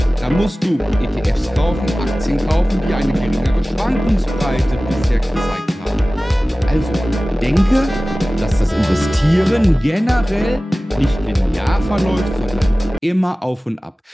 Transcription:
Already playing: E3 G#3 D4
0.00 E1 B4
0.17 cross-stick, closed hi-hat
0.30 G#3 D4 E4 B4
0.62 snare, closed hi-hat
0.80 G#1
0.93 G#3 D4 E4 G4, kick, cross-stick
1.24 B1, kick, closed hi-hat
1.44 closed hi-hat
1.56 G#3 D4 E4 G4, kick
1.75 cross-stick
1.88 snare, closed hi-hat
2.06 G#3 D4 E4 G4, closed hi-hat
2.19 E1
2.39 closed hi-hat
2.51 G#3 D4 E4 G4, kick, closed hi-hat
2.70 cross-stick, closed hi-hat
2.83 D#1 G#3 D4 E4 G4
3.01 closed hi-hat
3.14 E1, snare
3.33 closed hi-hat
3.46 G#3 D4 E4 G4, kick
3.64 E1, closed hi-hat
3.78 closed hi-hat
3.95 G#3 D4 E4 G4
4.09 kick, snare
4.27 G#3 D4 E4 B4, closed hi-hat
4.40 snare, closed hi-hat
4.58 B1 G#3 D4 E4 G4, kick, snare, closed hi-hat
4.90 snare, closed hi-hat
5.04 E1 G#3 D4 E4 G4, kick, closed hi-hat
5.23 cross-stick, closed hi-hat
5.25 cross-stick
5.32 G#3 D4, cross-stick
5.36 E4 G#4 B4
5.68 snare, closed hi-hat
5.85 G#1, closed hi-hat
5.99 G#3 D4 E4 G4, kick, cross-stick
6.17 B4
6.30 B1, kick, closed hi-hat
6.49 closed hi-hat
6.62 G#3 D4 E4 G4, kick
6.82 cross-stick
6.94 A#1, snare, closed hi-hat
7.12 G#3 D4 E4 G4, closed hi-hat
7.25 E1
7.44 closed hi-hat
7.57 G#3 D4 E4 G4 G#4, kick, closed hi-hat
7.75 cross-stick, closed hi-hat
7.84 closed hi-hat
7.88 G#3 D4 E4 G4
7.94 closed hi-hat
8.06 G4
8.20 E1, snare, closed hi-hat
8.38 closed hi-hat
8.51 G#3 D4 E4 G4, kick
8.69 D2 E4
8.83 closed hi-hat
9.01 G#3 D4 E4 G4, closed hi-hat
9.15 kick
9.33 D2
9.46 snare, closed hi-hat
9.64 G#1, kick, closed hi-hat
9.96 closed hi-hat
10.09 E1 G#3 D4 E4 G4, kick, closed hi-hat
10.27 cross-stick, closed hi-hat
10.41 G#3 D4 E4 B4
10.72 snare, closed hi-hat
10.90 G#1, closed hi-hat
11.04 G#3 D4 E4 G4, kick, cross-stick
11.35 B1, kick, closed hi-hat
11.54 closed hi-hat
11.67 G#3 D4 E4 G4, kick
11.85 cross-stick
11.98 A#1, snare, closed hi-hat
12.17 G#3 D4 E4 G4, closed hi-hat
12.30 E1
12.48 closed hi-hat
12.62 G#3 D4 E4 G4, kick, closed hi-hat
12.80 cross-stick, closed hi-hat
12.93 G#3 D4 E4 G4

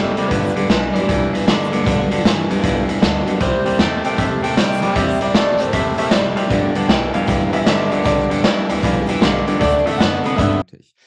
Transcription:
Already playing: F#1 C3 G3 A#3 E4 G4 A4
0.15 C3 G3 A#3 E4 G4, muted upright bass stroke, closed hi-hat
0.28 G1 G2 D3 F3 B3 F4 B4, kick, closed hi-hat
0.32 G4
0.55 G2 D3 F3 B3 F4 G4, muted upright bass stroke, closed hi-hat
0.69 B1 G2 E3 F3 B3 F4 B4, snare, closed hi-hat
0.93 G2 E3 F3 B3 F4 G4 D5, muted upright bass stroke, closed hi-hat
1.08 C2 G2 D3 E3 F3 B3 F4 G4, kick, closed hi-hat
1.33 G2 E3 F3 B3 F4 G4, muted upright bass stroke, closed hi-hat
1.46 G1 G2 D3 F3 B3 F4 G4, snare, closed hi-hat
1.71 D2 G2 D3 F3 B3 F4 G4, closed hi-hat
1.83 B1 G2 D3 F3 B3 F4 G4, kick, closed hi-hat
2.09 G2 D3 F3 B3 F4 G4, muted upright bass stroke, closed hi-hat
2.23 G1 G2 E3 F3 F4 G4, snare, closed hi-hat
2.48 D2 G2 E3 F3 B3 F4 G4, closed hi-hat
2.61 B1 G2 D3 E3 F3 B3 F4 G4, kick, closed hi-hat
2.86 G2 E3 F3 B3 F4 G4, muted upright bass stroke, closed hi-hat
3.00 D2 G2 D3 F3 B3 F4, snare, closed hi-hat
3.26 G2 D3 F3 B3 F4 G4, muted upright bass stroke, closed hi-hat
3.40 C2 C3 G3 A#3 E4 G4 C5, kick, closed hi-hat
3.64 C3 G3 A#3 E4 G4, muted upright bass stroke, closed hi-hat
3.77 E2 C3 G3 A3 A#3 E4 G4 G5, snare, closed hi-hat
4.04 C3 A3 A#3 E4 G4 G5, muted upright bass stroke, closed hi-hat
4.17 F2 C3 G3 A3 A#3 E4 G4 E5, kick, closed hi-hat
4.42 C3 A3 A#3 E4 G4 G5, muted upright bass stroke, closed hi-hat
4.55 C2 C3 G3 A#3 E4 G4, snare, closed hi-hat
4.81 G2 C3 G3 A#3 E4 G4, closed hi-hat
4.95 E2 C3 G3 A#3 E4 G4 E5, kick, closed hi-hat
5.20 C3 G3 A#3 E4 G4 D5, muted upright bass stroke, closed hi-hat
5.34 C2 C3 G3 A3 A#3 E4 G4 D5, snare, closed hi-hat
5.59 G2 C3 A3 A#3 E4 G4 C5, closed hi-hat
5.73 E2 C3 G3 A3 A#3 E4 G4 E5, kick, closed hi-hat
5.98 C3 A3 A#3 E4 G4 E5, muted upright bass stroke, closed hi-hat
6.11 F1 C3 G3 A#3 E4 G4 D5, snare, closed hi-hat
6.36 C3 G3 A#3 E4 G4 E5, muted upright bass stroke, closed hi-hat
6.49 G1 G2 D3 F3 B3 F4 G4 B4 D5 G5, kick, closed hi-hat
6.74 G2 D3 F3 B3 F4 G4 B4 D5 G5, muted upright bass stroke, closed hi-hat
6.88 B1 G2 E3 F3 F4 B4 D5 G5, snare, closed hi-hat
7.12 G2 E3 F3 B3 F4 G4 B4 D5 F5 G5, muted upright bass stroke, closed hi-hat
7.26 C2 G2 D3 E3 F3 B3 F4 G4 B4 D5 G5, kick, closed hi-hat
7.51 G2 E3 F3 B3 F4 G4 B4 D5 E5 G5, muted upright bass stroke, closed hi-hat
7.65 G1 G2 D3 F4 B4 D5 E5 G5, snare, closed hi-hat
7.90 D2 G2 D3 F3 B3 F4 G4 B4 D5 E5, closed hi-hat
8.04 B1 G2 D3 F3 B3 F4 G4 B4 D5 G5, kick, closed hi-hat
8.29 G2 D3 F3 B3 F4 G4 B4 D5 G5, muted upright bass stroke, closed hi-hat
8.42 G1 G2 E3 F3 B3 F4 G4 B4 D5 G5, snare, closed hi-hat
8.69 D2 G2 E3 F3 B3 F4 G4 B4 D5 G5, closed hi-hat
8.83 B1 G2 D3 E3 F3 B3 F4 G4 B4 D5 F5, kick, closed hi-hat
9.07 G2 E3 F3 B3 F4 G4 B4 D5 G5, muted upright bass stroke, closed hi-hat
9.21 B1 G2 D3 F3 B3 F4 G4 B4 D5 F5, snare, closed hi-hat
9.45 G2 D3 F3 B3 F4 G4 B4 D5 G5, muted upright bass stroke, closed hi-hat
9.59 D2 D3 F#3 A3 C4 D4 A4 D5 F#5, kick, closed hi-hat
9.84 D3 A3 C4 D4 A4 D5 E5 F#5, muted upright bass stroke, closed hi-hat
9.98 F#2 D3 F#3 B3 C4 D4 A4 D5 F#5, snare, closed hi-hat
10.22 D3 C4 D4 A4 D5 A5, muted upright bass stroke, closed hi-hat
10.26 B3
10.36 G2 D3 F#3 B3 C4 D4 A4 D5 E5 F#5, kick, closed hi-hat

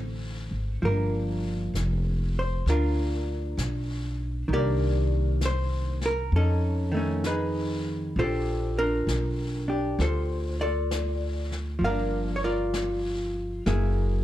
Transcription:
Already playing: A1 D3 A3 C4 F#4
0.51 G#1
0.82 G1 F3 A#3 A#4, brush sweep
0.87 D4
1.74 F1, brush sweep, snare, hi-hat pedal
2.39 C5
2.66 D2 D4 F4 A#4, brush sweep, snare
3.57 B1, brush sweep, snare, hi-hat pedal
4.48 C2 D#3, brush sweep
4.53 A#3 G4 A#4 D5
4.59 D4
5.41 brush sweep, snare, hi-hat pedal
5.46 C5
6.01 snare
6.06 A#4
6.32 F2, brush sweep
6.36 C#4 D#4 A4
6.92 D#3 A3
6.97 C#4
7.24 D#4 G#4 B4, brush sweep, snare, hi-hat pedal
8.16 A#1 D4 F4 C5, brush sweep
8.20 G4 A4
8.79 D4 F4 A#4
9.07 B1, brush sweep, snare, hi-hat pedal
9.68 D4 G4
9.99 D2 F4 A4 C5, brush sweep, snare
10.61 F4 A4 D5
10.91 brush sweep, snare, hi-hat pedal
11.52 snare
11.79 G1 F3, brush sweep
11.84 A#3 A#4 D5 F5
11.90 D4
12.36 C#5
12.44 F4 A#4 D5
12.74 brush sweep, snare, hi-hat pedal
13.66 F#1 F#3 A#3 E4 G#4, brush sweep, snare

